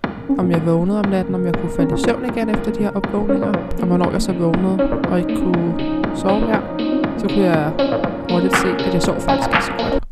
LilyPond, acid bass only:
\new Staff \with { instrumentName = "Acid bass" } { \clef bass \time 4/4 \key bes \minor \tempo 4 = 120 bes,16 bes,16 des'16 bes,16 f16 r16 bes16 des'16 bes,16 bes16 des16 r16 bes,16 bes,16 des'16 bes,16 | f16 r16 bes16 des'16 bes,16 bes16 des16 r16 bes,16 bes,16 des'16 bes,16 f16 r16 bes16 des'16 | bes,16 bes16 des16 r16 bes,16 bes,16 des'16 bes,16 f16 r16 bes16 des'16 bes,16 bes16 des16 r16 | bes,16 bes,16 des'16 bes,16 f16 r16 bes16 des'16 bes,16 bes16 des16 r16 bes,16 bes,16 des'16 bes,16 |
f16 r16 bes16 des'16 bes,16 bes16 des16 r16 bes,16 bes,16 des'16 bes,16 f16 r16 bes16 des'16 | }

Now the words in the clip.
om jeg vågnede om natten, om jeg kunne falde i søvn igen efter de her opvågninger, og hvornår jeg så vågnede og ikke kunne sove mere, så kunne jeg hurtigt se, at jeg sov faktisk ikke så godt.